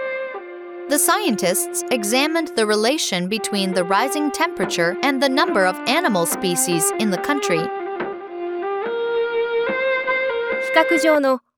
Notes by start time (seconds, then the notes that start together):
Already playing: C5
0.34 G4
0.38 F4
3.36 G4
3.57 F4
3.72 A#4
3.79 G4
4.41 F4
4.63 frame drum
5.25 F4, frame drum
5.46 D4, frame drum
6.29 C4, frame drum
6.71 G4, frame drum
6.93 F4, frame drum
7.14 G4, frame drum
7.59 frame drum
7.79 F4
7.85 G4
7.95 F4
8.00 frame drum
8.04 G4
8.12 F4
8.20 G4
8.27 F4
8.62 G4, frame drum
8.83 A#4, frame drum
9.67 C5, frame drum
10.07 C5, frame drum
10.29 A#4, frame drum
10.50 C5, frame drum
10.96 frame drum